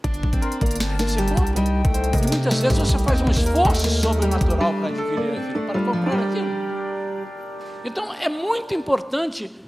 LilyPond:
<<
  \new Staff \with { instrumentName = "Flute" } { \time 4/4 \key g \minor \tempo 4 = 158 r4 c'''8 bes''8 a''2 | g''2. r4 | r1 | r1 |
r1 | r1 | }
  \new Staff \with { instrumentName = "Grand piano" } { \time 4/4 \key g \minor d'4 bes'8 d''4 d'8 g'4 | ees'4 c''8 ees''4 ees'8 g'4 | ees'4 bes'8 ees''4 ees'8 g'4 | d'4 a'8 d''4 d'8 f'4 |
<d' g' bes' d''>1~ | <d' g' bes' d''>1 | }
  \new Staff \with { instrumentName = "Steel-string acoustic guitar" } { \time 4/4 \key g \minor d'8. c'8. bes8 c'8 bes8 g4 | g8. a8. bes8 c'8 a8 g4 | c'8. bes8. a8 bes8 a8 g4 | g8. a8. bes8 c'8 a8 g8 f8 |
g2. r4 | r1 | }
  \new Staff \with { instrumentName = "808-style bass" } { \clef bass \time 4/4 \key g \minor g,,8 bes,,8 r8 g,,2 c,8~ | c,8. c,8. c4. g,8 c,8 | ees,8 ees,16 ees,8. ees,2 ees,8 | r1 |
r1 | r1 | }
  \new DrumStaff \with { instrumentName = "Drums" } \drummode { \time 4/4 <hh bd>16 hh16 bd16 <hh bd>16 hh16 hh16 <hh bd>32 hh32 hh32 hh32 <hh sn>8 <hh sn>16 hh16 hh16 hh16 <hh bd>16 hh16 | hh16 hh8 <hh bd>16 hh16 hh16 <hh hho bd>32 hh32 hh32 hh32 <hh sn>8 <hh sn>16 hh16 <hh bd>16 hh16 <hh bd>16 hh16 | <hh bd>16 hh16 bd16 <hh bd>16 hh16 hh16 <hh bd>32 hh32 hh32 hh32 <hh sn>8 <hh sn>16 hh16 hh16 hh16 <hh bd>16 hh16 | r4 r4 r4 r4 |
r4 r4 r4 r4 | r4 r4 r4 r4 | }
>>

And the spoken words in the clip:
aí você compra. E muitas vezes você faz um esforço sobrenatural para adquirir aquilo, para comprar aquilo. Então é muito importante